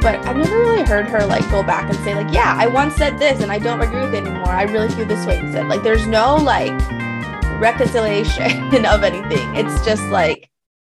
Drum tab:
HH |x-x-x-x-x-x---|x-x-x-x-x-x-x-|x-x-x-x-x-x-x-|x-x-x-x-x-x-x-|
SD |----o-o----ooo|----o---------|----o---------|----o---------|
BD |o-------o-----|o-------o-----|o-------o-----|o-------o-----|

HH |x-x-x-x-x-x-x-|x-x-x-x-x-x-x-|x-x-x-x-x-x-x-|
SD |--o-o-o-o---o-|----o-o-o-----|----o---------|
BD |o-------o-----|o-------o-----|o-------o-----|